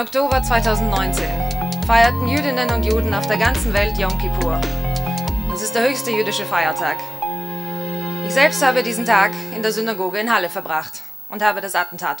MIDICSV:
0, 0, Header, 1, 7, 480
1, 0, Start_track
1, 0, Tempo, 431655
1, 350, Time_signature, 4, 2, 24, 8
1, 13191, End_track
2, 0, Start_track
2, 0, Title_t, "Synth bell"
2, 0, Program_c, 0, 98
2, 350, Note_on_c, 0, 80, 115
2, 695, Note_off_c, 0, 80, 0
2, 717, Note_on_c, 0, 82, 76
2, 822, Note_off_c, 0, 82, 0
2, 827, Note_on_c, 0, 80, 76
2, 1174, Note_off_c, 0, 80, 0
2, 1205, Note_on_c, 0, 77, 79
2, 1533, Note_off_c, 0, 77, 0
2, 1555, Note_on_c, 0, 78, 76
2, 1775, Note_off_c, 0, 78, 0
2, 1794, Note_on_c, 0, 80, 89
2, 2014, Note_off_c, 0, 80, 0
2, 2029, Note_on_c, 0, 82, 82
2, 2251, Note_off_c, 0, 82, 0
2, 2278, Note_on_c, 0, 84, 100
2, 2951, Note_off_c, 0, 84, 0
2, 2987, Note_on_c, 0, 82, 91
2, 3440, Note_off_c, 0, 82, 0
2, 3475, Note_on_c, 0, 80, 79
2, 3695, Note_off_c, 0, 80, 0
2, 3714, Note_on_c, 0, 82, 88
2, 3934, Note_off_c, 0, 82, 0
2, 4194, Note_on_c, 0, 80, 117
2, 4538, Note_off_c, 0, 80, 0
2, 4558, Note_on_c, 0, 82, 82
2, 4662, Note_off_c, 0, 82, 0
2, 4673, Note_on_c, 0, 80, 87
2, 5017, Note_off_c, 0, 80, 0
2, 5036, Note_on_c, 0, 77, 78
2, 5369, Note_off_c, 0, 77, 0
2, 5385, Note_on_c, 0, 78, 82
2, 5609, Note_off_c, 0, 78, 0
2, 5629, Note_on_c, 0, 80, 95
2, 5852, Note_off_c, 0, 80, 0
2, 5863, Note_on_c, 0, 82, 90
2, 6088, Note_off_c, 0, 82, 0
2, 6110, Note_on_c, 0, 84, 87
2, 6787, Note_off_c, 0, 84, 0
2, 6820, Note_on_c, 0, 82, 90
2, 7276, Note_off_c, 0, 82, 0
2, 7308, Note_on_c, 0, 80, 81
2, 7531, Note_off_c, 0, 80, 0
2, 7546, Note_on_c, 0, 82, 84
2, 7770, Note_off_c, 0, 82, 0
2, 8031, Note_on_c, 0, 80, 83
2, 9426, Note_off_c, 0, 80, 0
2, 13191, End_track
3, 0, Start_track
3, 0, Title_t, "Pan flute"
3, 0, Program_c, 1, 75
3, 590, Note_on_c, 1, 75, 88
3, 818, Note_off_c, 1, 75, 0
3, 830, Note_on_c, 1, 77, 90
3, 1507, Note_off_c, 1, 77, 0
3, 1551, Note_on_c, 1, 78, 86
3, 1779, Note_off_c, 1, 78, 0
3, 2510, Note_on_c, 1, 77, 77
3, 2738, Note_off_c, 1, 77, 0
3, 2750, Note_on_c, 1, 75, 97
3, 3427, Note_off_c, 1, 75, 0
3, 3470, Note_on_c, 1, 73, 83
3, 4147, Note_off_c, 1, 73, 0
3, 13191, End_track
4, 0, Start_track
4, 0, Title_t, "String section"
4, 0, Program_c, 2, 48
4, 351, Note_on_c, 2, 72, 92
4, 352, Note_on_c, 2, 53, 83
4, 352, Note_on_c, 2, 65, 74
4, 352, Note_on_c, 2, 68, 77
4, 2252, Note_off_c, 2, 53, 0
4, 2252, Note_off_c, 2, 68, 0
4, 2252, Note_off_c, 2, 72, 0
4, 2270, Note_on_c, 2, 53, 83
4, 2270, Note_on_c, 2, 61, 77
4, 2270, Note_on_c, 2, 70, 89
4, 4171, Note_off_c, 2, 53, 0
4, 4171, Note_off_c, 2, 61, 0
4, 4171, Note_off_c, 2, 70, 0
4, 4191, Note_on_c, 2, 53, 86
4, 4191, Note_on_c, 2, 72, 92
4, 4192, Note_on_c, 2, 68, 79
4, 6091, Note_off_c, 2, 53, 0
4, 6092, Note_off_c, 2, 68, 0
4, 6111, Note_on_c, 2, 49, 81
4, 6111, Note_on_c, 2, 61, 77
4, 7986, Note_off_c, 2, 65, 0
4, 7992, Note_off_c, 2, 72, 0
4, 8012, Note_off_c, 2, 49, 0
4, 8012, Note_off_c, 2, 61, 0
4, 8031, Note_on_c, 2, 65, 77
4, 8031, Note_on_c, 2, 68, 79
4, 8031, Note_on_c, 2, 72, 93
4, 8032, Note_on_c, 2, 53, 86
4, 11738, Note_off_c, 2, 53, 0
4, 11738, Note_off_c, 2, 65, 0
4, 11738, Note_off_c, 2, 68, 0
4, 11738, Note_off_c, 2, 72, 0
4, 13191, End_track
5, 0, Start_track
5, 0, Title_t, "Synth pluck"
5, 0, Program_c, 3, 84
5, 354, Note_on_c, 3, 48, 89
5, 588, Note_on_c, 3, 53, 79
5, 1070, Note_on_c, 3, 60, 102
5, 1306, Note_on_c, 3, 72, 84
5, 1543, Note_off_c, 3, 48, 0
5, 1556, Note_on_c, 3, 48, 76
5, 1778, Note_off_c, 3, 53, 0
5, 1791, Note_on_c, 3, 53, 98
5, 2033, Note_on_c, 3, 56, 82
5, 2267, Note_on_c, 3, 49, 88
5, 2268, Note_off_c, 3, 72, 0
5, 2270, Note_off_c, 3, 60, 0
5, 2271, Note_off_c, 3, 53, 0
5, 2271, Note_off_c, 3, 56, 0
5, 2273, Note_off_c, 3, 48, 0
5, 2506, Note_on_c, 3, 53, 78
5, 2999, Note_on_c, 3, 58, 105
5, 3231, Note_on_c, 3, 61, 86
5, 3447, Note_off_c, 3, 49, 0
5, 3461, Note_on_c, 3, 49, 77
5, 3702, Note_off_c, 3, 53, 0
5, 3715, Note_on_c, 3, 53, 93
5, 3953, Note_on_c, 3, 54, 80
5, 4186, Note_off_c, 3, 49, 0
5, 4187, Note_on_c, 3, 48, 99
5, 4191, Note_off_c, 3, 61, 0
5, 4192, Note_off_c, 3, 54, 0
5, 4193, Note_off_c, 3, 53, 0
5, 4194, Note_off_c, 3, 58, 0
5, 4427, Note_on_c, 3, 53, 79
5, 4902, Note_on_c, 3, 60, 104
5, 5152, Note_on_c, 3, 72, 82
5, 5375, Note_off_c, 3, 48, 0
5, 5388, Note_on_c, 3, 48, 77
5, 5621, Note_off_c, 3, 53, 0
5, 5634, Note_on_c, 3, 53, 87
5, 5873, Note_on_c, 3, 56, 74
5, 6106, Note_off_c, 3, 60, 0
5, 6109, Note_off_c, 3, 48, 0
5, 6111, Note_off_c, 3, 72, 0
5, 6112, Note_off_c, 3, 53, 0
5, 6112, Note_off_c, 3, 56, 0
5, 13191, End_track
6, 0, Start_track
6, 0, Title_t, "808-style bass"
6, 0, Program_c, 4, 38
6, 350, Note_on_c, 4, 29, 104
6, 1070, Note_on_c, 4, 30, 98
6, 1087, Note_off_c, 4, 29, 0
6, 1438, Note_on_c, 4, 29, 97
6, 1455, Note_off_c, 4, 30, 0
6, 1773, Note_off_c, 4, 29, 0
6, 2030, Note_on_c, 4, 30, 107
6, 2270, Note_on_c, 4, 42, 100
6, 2287, Note_off_c, 4, 30, 0
6, 2619, Note_off_c, 4, 42, 0
6, 2990, Note_on_c, 4, 37, 111
6, 3357, Note_on_c, 4, 42, 98
6, 3374, Note_off_c, 4, 37, 0
6, 3465, Note_off_c, 4, 42, 0
6, 3838, Note_on_c, 4, 30, 104
6, 3943, Note_off_c, 4, 30, 0
6, 3950, Note_on_c, 4, 30, 104
6, 4180, Note_off_c, 4, 30, 0
6, 4190, Note_on_c, 4, 29, 110
6, 5586, Note_off_c, 4, 29, 0
6, 5870, Note_on_c, 4, 29, 104
6, 6101, Note_off_c, 4, 29, 0
6, 13191, End_track
7, 0, Start_track
7, 0, Title_t, "Drums"
7, 350, Note_on_c, 9, 36, 109
7, 350, Note_on_c, 9, 42, 78
7, 462, Note_off_c, 9, 36, 0
7, 462, Note_off_c, 9, 42, 0
7, 717, Note_on_c, 9, 42, 87
7, 828, Note_off_c, 9, 42, 0
7, 1070, Note_on_c, 9, 42, 84
7, 1071, Note_on_c, 9, 37, 83
7, 1182, Note_off_c, 9, 37, 0
7, 1182, Note_off_c, 9, 42, 0
7, 1311, Note_on_c, 9, 38, 101
7, 1311, Note_on_c, 9, 42, 74
7, 1314, Note_on_c, 9, 39, 85
7, 1422, Note_off_c, 9, 38, 0
7, 1422, Note_off_c, 9, 42, 0
7, 1425, Note_off_c, 9, 39, 0
7, 1677, Note_on_c, 9, 42, 76
7, 1789, Note_off_c, 9, 42, 0
7, 1917, Note_on_c, 9, 42, 84
7, 2028, Note_off_c, 9, 42, 0
7, 2030, Note_on_c, 9, 36, 108
7, 2030, Note_on_c, 9, 42, 88
7, 2141, Note_off_c, 9, 36, 0
7, 2141, Note_off_c, 9, 42, 0
7, 2270, Note_on_c, 9, 42, 78
7, 2382, Note_off_c, 9, 42, 0
7, 2637, Note_on_c, 9, 42, 90
7, 2748, Note_off_c, 9, 42, 0
7, 2990, Note_on_c, 9, 42, 86
7, 2991, Note_on_c, 9, 37, 89
7, 3101, Note_off_c, 9, 42, 0
7, 3102, Note_off_c, 9, 37, 0
7, 3231, Note_on_c, 9, 42, 77
7, 3342, Note_off_c, 9, 42, 0
7, 3598, Note_on_c, 9, 42, 78
7, 3709, Note_off_c, 9, 42, 0
7, 3837, Note_on_c, 9, 42, 84
7, 3838, Note_on_c, 9, 36, 94
7, 3948, Note_off_c, 9, 42, 0
7, 3949, Note_off_c, 9, 36, 0
7, 3950, Note_on_c, 9, 36, 109
7, 3950, Note_on_c, 9, 38, 119
7, 3950, Note_on_c, 9, 42, 82
7, 3953, Note_on_c, 9, 39, 95
7, 4061, Note_off_c, 9, 36, 0
7, 4061, Note_off_c, 9, 38, 0
7, 4061, Note_off_c, 9, 42, 0
7, 4064, Note_off_c, 9, 39, 0
7, 4190, Note_on_c, 9, 36, 113
7, 4190, Note_on_c, 9, 42, 76
7, 4301, Note_off_c, 9, 36, 0
7, 4301, Note_off_c, 9, 42, 0
7, 4558, Note_on_c, 9, 42, 86
7, 4669, Note_off_c, 9, 42, 0
7, 4910, Note_on_c, 9, 42, 82
7, 4911, Note_on_c, 9, 37, 84
7, 5022, Note_off_c, 9, 37, 0
7, 5022, Note_off_c, 9, 42, 0
7, 5150, Note_on_c, 9, 38, 105
7, 5150, Note_on_c, 9, 42, 69
7, 5154, Note_on_c, 9, 39, 82
7, 5261, Note_off_c, 9, 42, 0
7, 5262, Note_off_c, 9, 38, 0
7, 5265, Note_off_c, 9, 39, 0
7, 5518, Note_on_c, 9, 42, 77
7, 5629, Note_off_c, 9, 42, 0
7, 5758, Note_on_c, 9, 42, 80
7, 5869, Note_off_c, 9, 42, 0
7, 5870, Note_on_c, 9, 36, 104
7, 5870, Note_on_c, 9, 42, 88
7, 5981, Note_off_c, 9, 36, 0
7, 5981, Note_off_c, 9, 42, 0
7, 13191, End_track
0, 0, End_of_file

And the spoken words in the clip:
Oktober 2019 feierten Jüdinnen und Juden auf der ganzen Welt Yom Kippur. Das ist der höchste jüdische Feiertag. Ich selbst habe diesen Tag in der Synagoge in Halle verbracht und habe das Attentat